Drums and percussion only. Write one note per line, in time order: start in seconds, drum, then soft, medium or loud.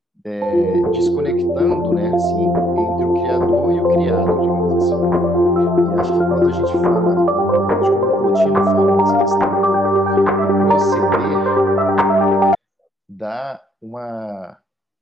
0.85 clap loud
1.70 clap loud
2.56 clap loud
3.42 clap loud
4.28 clap loud
5.13 clap loud
5.99 clap loud
6.85 clap loud
7.70 clap loud
8.56 clap loud
9.42 clap loud
10.28 clap loud
11.13 clap loud
11.99 clap loud